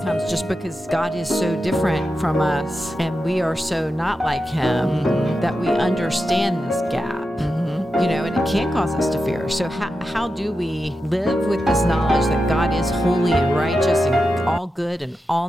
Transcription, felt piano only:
Already playing: G#1 G#2 G#3 D#4 A#4 D#5 F5
0.07 D#5
0.89 D#5
1.30 G#3 D#4 A#4 D#5
1.72 D#2 D#3 F#3 D#4 A#4 C#5
2.34 F#3 D#4 A#4 C#5
4.20 F#5
4.63 F#3 D#4 A#4 D#5
5.04 A#1 A#2 G#3 F4 A#4 C#5 D#5
5.66 G#3 F4 A#4 D#5 F5
6.29 F5
6.70 C#5
7.94 G#3 F4 A#4 C#5 F5
8.36 D#2 D#3 G3 D#4 A#4 C#5 G5
8.98 G3 D#4 A#4 D#5
11.25 G3 D#4 A#4 C#5
11.67 A#1 A#2 G#3 F4 A#4 C#5 G#5
12.09 G#3 F4 A#4 C5 G5
13.32 G#4 F5
13.73 G4 D#5
13.80 C#5
13.88 G4 D#5
14.13 G#4 F5

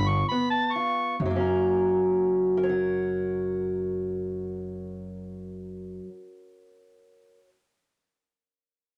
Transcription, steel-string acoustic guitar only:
Already playing: G2
0.31 B3
0.76 F4
1.21 F#2
1.26 F#3
1.30 A#3
1.36 C#4
1.40 A#4
2.57 A#4
2.63 C#5
2.69 F#5

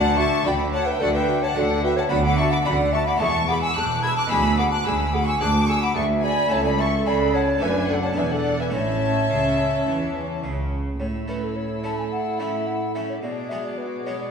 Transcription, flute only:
Already playing: D5
0.18 E5
0.46 D5
0.73 C#5
0.86 B4
1.00 A4
1.14 B4
1.42 C#5
1.56 A4
1.84 B4
1.97 C#5
2.10 D5
2.24 F#5
2.38 E5
2.51 F#5
2.65 D5
2.93 E5
3.08 F#5
3.21 E5
3.48 F#5
3.62 G#5
3.76 A5
4.03 B5
4.16 A5
4.30 G#5
4.58 F#5
4.72 A5
4.86 G#5
5.14 F#5
5.28 G#5
5.42 A5
5.69 G#5
5.82 F#5
5.97 E5
6.24 D5
6.52 C#5
6.65 D5
6.79 E5
7.07 D5
7.34 C#5
7.62 B4
7.89 A4
8.03 C#5
8.17 B4
8.31 A4
8.60 B4
8.74 C#5
11.00 C#5
11.29 B4
11.44 A4
11.56 C#5
11.84 A5
11.98 G#5
12.11 F#5
12.39 E5
12.67 F#5
12.95 E5
13.09 C#5
13.22 D5
13.49 E5
13.64 D5
13.78 B4
14.05 C#5
14.20 D5

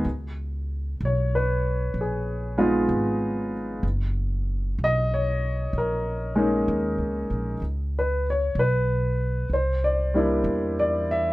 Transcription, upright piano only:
1.05 C#5
1.35 B4
2.01 G#4
2.58 G#3 B3 D#4 F4
4.84 D#5
5.14 C#5
5.78 A#4
6.35 G#3 A#3 C#4 D#4
7.99 B4
8.30 C#5
8.59 B4
9.53 C5
9.84 D5
10.14 G3 A#3 D4 E4
10.79 D5
11.11 E5

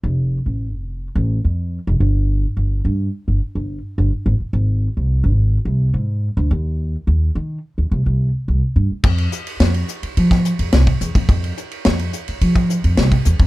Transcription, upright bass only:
0.03 F1
0.46 A1
0.74 F1
1.16 A1
1.45 F2
1.87 F1
2.00 G1
2.57 G1
2.85 G2
3.28 G1
3.55 G1
3.98 G1
4.26 G#1
4.40 muted upright bass stroke
4.53 G#1
4.97 C2
5.24 G#1
5.65 C2
5.94 G#2
6.37 D2
6.51 D#2
7.07 D#2
7.35 D#3
7.78 D#2
7.91 C2
8.06 C2
8.48 C2
8.76 G2
8.91 muted upright bass stroke
9.03 F2
9.60 F2
10.03 muted upright bass stroke
10.17 F3
10.59 F2
10.73 C2
11.01 E2
11.15 F2
11.29 F2
11.86 F2
12.28 muted upright bass stroke
12.41 F3
12.84 F2
12.98 C2
13.26 E2
13.39 F2

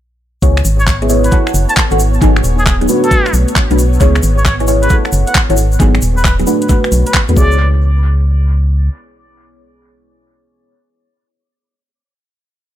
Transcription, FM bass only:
0.42 C#2
0.65 G#1
1.54 F#1
1.91 G#1
2.22 G#1
2.44 D#1
3.33 B1
3.71 B1
4.01 C#2
4.23 G#1
5.13 F#1
5.50 G#1
5.80 G#1
6.02 D#1
6.92 B1
7.29 E2
7.37 C#2

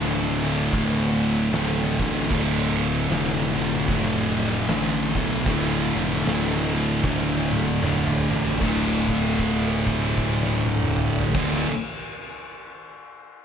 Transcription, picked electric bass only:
Already playing: D1
0.73 D1
1.50 D1
1.99 A1
2.30 D1
3.10 F1
3.89 F1
4.68 A1
5.15 B1
5.46 D1
5.95 F1
6.25 D1
7.04 D1
7.82 D1
8.31 A1
8.61 D1
11.34 D1

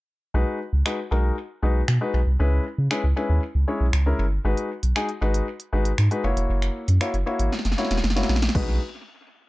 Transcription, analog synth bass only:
0.34 B1
0.73 C#2
1.12 B1
1.63 B1
1.88 B2
2.14 B1
2.27 C2
2.40 C#2
2.78 C#3
3.04 C#2
3.29 D#2
3.55 C#2
3.81 B1
3.93 C#2
4.19 G1
4.45 G#1
4.83 B1
5.22 G#1
5.73 G#1
5.98 G#2
6.24 F#1
6.37 F1
6.50 F#1
6.88 F#2
7.14 F#1
7.40 G#1
7.65 F#1
7.91 E1
8.04 F#1
8.29 A#1
8.55 B1

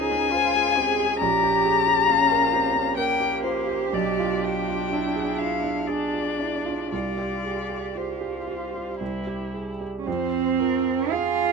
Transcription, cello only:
Already playing: G#4
0.32 F4
0.76 G#4
1.19 G4
2.07 F4
2.97 G4
4.93 E4
5.89 D4
6.92 G4
9.98 C#4
10.07 C4
11.11 F4

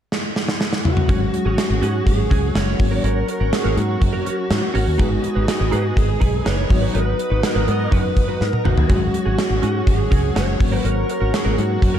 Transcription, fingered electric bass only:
1.09 G#1
1.46 G#1
1.70 G#1
1.82 G#2
2.07 G#1
2.31 C#2
2.55 F#1
2.80 G#1
3.04 G#1
3.41 G#1
3.65 G#1
3.77 G#2
4.02 F#2
4.51 G#2
4.75 G#1
4.87 D#2
5.00 G#1
5.36 G#1
5.61 G#1
5.73 G#2
5.97 G#1
6.22 B1
6.46 F#1
6.70 G#1
6.95 G#1
7.31 G#1
7.56 G#1
7.68 G#2
7.92 F#2
8.41 G#2
8.65 G#1
8.77 D#2
8.90 G#1
9.26 G#1
9.50 G#1
9.63 G#2
9.87 G#1
10.12 C#2
10.36 F#1
10.60 G#1
10.85 G#1
11.21 G#1
11.46 G#1
11.58 G#2
11.83 F#2

